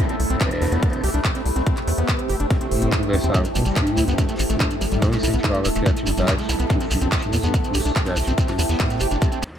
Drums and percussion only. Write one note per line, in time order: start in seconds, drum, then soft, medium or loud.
0.09 closed hi-hat medium
0.20 open hi-hat loud
0.30 closed hi-hat medium
0.41 kick loud
0.41 clap loud
0.41 closed hi-hat medium
0.51 closed hi-hat medium
0.62 open hi-hat medium
0.72 closed hi-hat medium
0.83 kick loud
0.83 closed hi-hat medium
0.93 closed hi-hat medium
1.04 open hi-hat loud
1.14 closed hi-hat medium
1.25 kick loud
1.25 clap loud
1.25 closed hi-hat medium
1.35 closed hi-hat medium
1.46 open hi-hat medium
1.56 closed hi-hat medium
1.67 kick loud
1.67 closed hi-hat medium
1.77 clap soft
1.77 closed hi-hat medium
1.87 open hi-hat loud
1.98 closed hi-hat medium
2.08 kick loud
2.08 clap loud
2.08 closed hi-hat medium
2.19 closed hi-hat medium
2.29 open hi-hat medium
2.40 closed hi-hat medium
2.50 kick loud
2.50 closed hi-hat medium
2.61 closed hi-hat medium
2.71 open hi-hat loud
2.82 closed hi-hat medium
2.92 kick loud
2.92 clap loud
2.92 closed hi-hat medium
3.03 closed hi-hat medium
3.13 open hi-hat medium
3.24 closed hi-hat medium
3.34 kick loud
3.34 closed hi-hat medium
3.34 shekere medium
3.45 closed hi-hat medium
3.45 shekere soft
3.55 open hi-hat loud
3.55 shekere loud
3.65 closed hi-hat medium
3.65 shekere soft
3.76 kick loud
3.76 clap loud
3.76 closed hi-hat medium
3.76 shekere soft
3.87 closed hi-hat medium
3.87 shekere soft
3.97 open hi-hat loud
3.97 shekere medium
4.08 closed hi-hat medium
4.08 shekere soft
4.18 kick loud
4.18 closed hi-hat medium
4.18 shekere medium
4.29 closed hi-hat medium
4.29 shekere soft
4.39 open hi-hat loud
4.39 shekere loud
4.50 closed hi-hat medium
4.50 shekere soft
4.60 kick loud
4.60 clap loud
4.60 closed hi-hat medium
4.60 shekere medium
4.71 closed hi-hat medium
4.71 shekere soft
4.81 open hi-hat medium
4.81 shekere medium
4.92 closed hi-hat medium
4.92 shekere soft
5.02 kick loud
5.02 closed hi-hat medium
5.02 shekere medium
5.12 clap soft
5.12 closed hi-hat medium
5.12 shekere soft
5.23 open hi-hat loud
5.23 shekere loud
5.33 closed hi-hat medium
5.33 shekere soft
5.44 kick loud
5.44 clap loud
5.44 closed hi-hat medium
5.44 shekere medium
5.54 closed hi-hat medium
5.54 shekere soft
5.65 open hi-hat loud
5.65 shekere loud
5.76 closed hi-hat medium
5.76 shekere soft
5.86 kick loud
5.86 closed hi-hat medium
5.86 shekere soft
5.97 closed hi-hat medium
5.97 shekere soft
6.06 open hi-hat loud
6.06 shekere medium
6.18 closed hi-hat medium
6.18 shekere soft
6.28 kick loud
6.28 clap loud
6.28 closed hi-hat medium
6.28 shekere soft
6.39 closed hi-hat medium
6.39 shekere soft
6.49 open hi-hat loud
6.49 shekere loud
6.59 closed hi-hat medium
6.59 shekere soft
6.70 kick loud
6.70 closed hi-hat medium
6.70 shekere medium
6.80 closed hi-hat medium
6.80 shekere soft
6.91 open hi-hat loud
6.91 shekere loud
7.01 closed hi-hat medium
7.01 shekere soft
7.12 kick loud
7.12 clap loud
7.12 closed hi-hat medium
7.12 shekere medium
7.22 closed hi-hat soft
7.22 shekere soft
7.33 open hi-hat loud
7.33 shekere medium
7.43 closed hi-hat soft
7.43 shekere soft
7.54 kick loud
7.54 closed hi-hat medium
7.54 shekere medium
7.64 closed hi-hat medium
7.64 shekere soft
7.74 open hi-hat loud
7.74 shekere loud
7.85 closed hi-hat medium
7.85 shekere soft
7.96 kick loud
7.96 clap loud
7.96 closed hi-hat medium
7.96 shekere medium
8.06 closed hi-hat soft
8.06 shekere soft
8.16 open hi-hat loud
8.16 shekere loud
8.27 closed hi-hat medium
8.27 shekere soft
8.38 kick loud
8.38 closed hi-hat medium
8.38 shekere medium
8.48 clap soft
8.48 closed hi-hat medium
8.48 shekere soft
8.59 open hi-hat loud
8.59 shekere loud
8.69 closed hi-hat medium
8.69 shekere soft
8.80 kick loud
8.80 clap loud
8.80 closed hi-hat medium
8.80 shekere medium
8.90 closed hi-hat soft
8.90 shekere soft
9.00 open hi-hat loud
9.00 shekere loud
9.11 closed hi-hat soft
9.11 shekere soft
9.22 kick loud
9.22 closed hi-hat medium
9.22 shekere medium
9.32 closed hi-hat medium
9.32 shekere soft